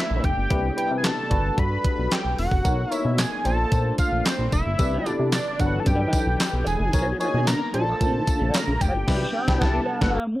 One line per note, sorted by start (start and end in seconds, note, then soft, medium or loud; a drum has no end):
0.00 0.49 A3 medium
0.00 0.48 A#3 medium
0.00 2.62 D4 medium
0.00 0.26 E5 loud
0.10 0.20 A#1 medium
0.24 0.34 F1 loud
0.24 0.78 G5 loud
0.24 kick loud
0.24 closed hi-hat medium
0.37 0.47 G1 medium
0.50 0.71 C2 loud
0.50 1.30 C3 medium
0.50 1.30 G3 medium
0.50 1.30 B3 medium
0.50 0.66 D4 medium
0.50 0.66 E4 medium
0.50 1.30 E4 medium
0.50 0.66 G4 medium
0.50 0.66 B4 medium
0.50 kick loud
0.50 closed hi-hat medium
0.77 1.08 D4 medium
0.77 1.08 E4 medium
0.77 1.08 G4 medium
0.77 1.08 B4 medium
0.77 0.96 G5 loud
0.77 closed hi-hat medium
0.91 1.11 C3 loud
0.98 1.06 G#5 medium
1.04 1.61 A5 loud
1.04 snare loud
1.04 clap loud
1.04 closed hi-hat loud
1.30 1.51 G1 loud
1.30 2.64 G3 medium
1.30 2.16 D4 medium
1.30 2.16 F#4 medium
1.30 2.64 F#4 medium
1.30 2.16 A4 medium
1.30 2.64 A4 medium
1.30 2.63 B4 medium
1.30 2.17 B4 medium
1.30 kick loud
1.30 closed hi-hat medium
1.58 1.78 G2 loud
1.58 2.14 B5 loud
1.58 kick loud
1.58 closed hi-hat medium
1.84 kick loud
1.84 closed hi-hat medium
1.98 2.08 B1 medium
2.11 2.38 G5 loud
2.11 snare loud
2.11 clap medium
2.11 closed hi-hat loud
2.25 2.35 B1 medium
2.38 2.48 E1 medium
2.38 2.94 F#5 loud
2.38 open hi-hat medium
2.51 2.62 F#1 medium
2.51 kick loud
2.64 2.85 B1 loud
2.64 4.77 A#3 medium
2.64 3.45 B3 medium
2.64 2.80 D#4 medium
2.64 3.45 D#4 medium
2.64 2.80 F#4 medium
2.64 2.80 A#4 medium
2.64 2.80 C#5 medium
2.64 kick loud
2.64 closed hi-hat medium
2.64 tambourine medium
2.91 3.22 D#4 medium
2.91 3.22 F#4 medium
2.91 3.23 A#4 medium
2.91 3.23 C#5 medium
2.91 3.20 E5 loud
2.91 closed hi-hat medium
2.91 tambourine medium
3.05 3.25 B2 loud
3.18 3.45 G#5 loud
3.18 snare loud
3.18 clap loud
3.18 closed hi-hat loud
3.18 tambourine medium
3.44 3.65 A#1 loud
3.44 4.77 A3 medium
3.44 4.30 D4 medium
3.44 4.77 D4 medium
3.44 4.31 F4 medium
3.44 4.31 A4 medium
3.44 4.31 C5 loud
3.44 3.95 A5 loud
3.44 closed hi-hat medium
3.44 tambourine soft
3.72 3.92 A#2 loud
3.72 kick loud
3.72 closed hi-hat medium
3.72 tambourine soft
3.98 4.27 F5 loud
3.98 kick loud
3.98 closed hi-hat medium
3.98 tambourine medium
4.12 4.22 A#1 medium
4.25 4.52 C5 loud
4.25 snare loud
4.25 clap medium
4.25 closed hi-hat loud
4.25 tambourine medium
4.39 4.49 A#1 medium
4.52 4.62 F1 loud
4.52 5.08 E5 loud
4.52 kick medium
4.52 closed hi-hat medium
4.52 tambourine medium
4.66 4.76 G1 loud
4.78 4.99 C2 loud
4.78 5.59 C3 medium
4.78 6.91 E3 medium
4.78 5.58 B3 medium
4.78 4.94 D4 medium
4.78 6.91 D4 medium
4.78 5.58 E4 medium
4.78 4.94 E4 medium
4.78 4.95 G4 medium
4.78 4.95 B4 medium
4.78 kick loud
4.78 closed hi-hat medium
4.78 tambourine medium
5.06 5.37 D4 medium
5.06 5.37 E4 medium
5.06 5.37 G4 medium
5.06 5.37 A4 medium
5.06 5.29 D5 loud
5.06 closed hi-hat medium
5.06 tambourine medium
5.20 5.40 C3 medium
5.32 5.62 D5 medium
5.32 snare loud
5.32 clap loud
5.32 closed hi-hat loud
5.32 tambourine medium
5.59 5.80 G1 loud
5.59 6.45 F#3 medium
5.59 6.92 F#3 medium
5.59 6.45 D4 medium
5.59 6.45 A4 medium
5.59 6.92 A4 medium
5.59 5.66 A#4 medium
5.59 6.92 B4 medium
5.59 5.81 F#5 loud
5.59 kick loud
5.59 closed hi-hat medium
5.59 tambourine soft
5.66 6.49 B4 medium
5.80 5.88 A5 medium
5.86 6.06 G2 loud
5.86 6.67 G5 loud
5.86 kick loud
5.86 closed hi-hat medium
5.86 tambourine soft
6.13 kick loud
6.13 closed hi-hat medium
6.13 tambourine medium
6.27 6.37 B1 medium
6.40 snare loud
6.40 clap loud
6.40 closed hi-hat loud
6.40 tambourine medium
6.53 6.63 B1 medium
6.66 6.77 E1 medium
6.66 7.17 G#5 loud
6.66 closed hi-hat medium
6.66 tambourine medium
6.80 6.90 F#1 medium
6.93 7.14 B1 loud
6.93 9.05 A#3 medium
6.93 7.73 B3 medium
6.93 7.09 D#4 medium
6.93 7.73 D#4 medium
6.93 7.09 F#4 medium
6.93 7.09 A#4 medium
6.93 7.09 C#5 medium
6.93 kick loud
6.93 closed hi-hat medium
6.93 tambourine medium
7.20 7.51 D#4 medium
7.20 7.51 F#4 medium
7.20 7.51 A#4 medium
7.20 7.51 C#5 medium
7.20 7.48 G#5 loud
7.20 closed hi-hat medium
7.20 tambourine medium
7.34 7.54 B2 loud
7.47 7.73 A#5 loud
7.47 snare loud
7.47 clap loud
7.47 closed hi-hat loud
7.47 tambourine medium
7.73 7.94 A#1 loud
7.73 9.07 A3 medium
7.73 7.80 C#4 medium
7.73 10.20 D4 medium
7.73 8.59 F4 medium
7.73 8.60 A4 medium
7.73 8.60 C5 medium
7.73 8.55 A5 loud
7.73 closed hi-hat medium
7.80 8.62 D4 medium
8.01 8.21 A#2 loud
8.01 kick loud
8.01 closed hi-hat medium
8.01 tambourine soft
8.27 kick loud
8.27 closed hi-hat medium
8.27 tambourine medium
8.41 8.51 A#1 medium
8.54 8.83 A#5 loud
8.54 snare loud
8.54 clap loud
8.54 closed hi-hat medium
8.54 tambourine medium
8.68 8.78 A#1 medium
8.81 8.91 F1 loud
8.81 9.63 G5 loud
8.81 kick loud
8.81 closed hi-hat medium
8.81 tambourine medium
8.95 9.05 G1 loud
9.07 9.26 C2 loud
9.07 9.87 C3 medium
9.07 10.20 G3 medium
9.07 9.87 B3 medium
9.07 9.26 D4 loud
9.07 9.26 E4 loud
9.07 9.87 E4 medium
9.07 9.26 G4 loud
9.07 9.26 B4 loud
9.07 kick loud
9.07 snare loud
9.07 crash medium
9.48 9.59 C2 loud
9.48 9.59 D4 loud
9.48 9.59 E4 loud
9.48 9.59 G4 loud
9.48 kick loud
9.48 snare loud
9.61 9.79 C2 loud
9.61 9.80 D4 loud
9.61 9.80 E4 loud
9.61 9.80 G4 loud
9.61 10.01 A5 loud
9.61 kick loud
9.61 snare loud
9.88 10.20 F#4 medium
9.88 10.20 A4 medium
9.88 10.20 B4 medium
10.01 10.20 G1 loud
10.01 10.19 D4 loud
10.01 10.20 F#4 loud
10.01 10.20 A4 loud
10.01 10.20 B4 loud
10.01 10.14 F#5 medium
10.01 kick loud
10.01 snare loud
10.15 10.20 B4 medium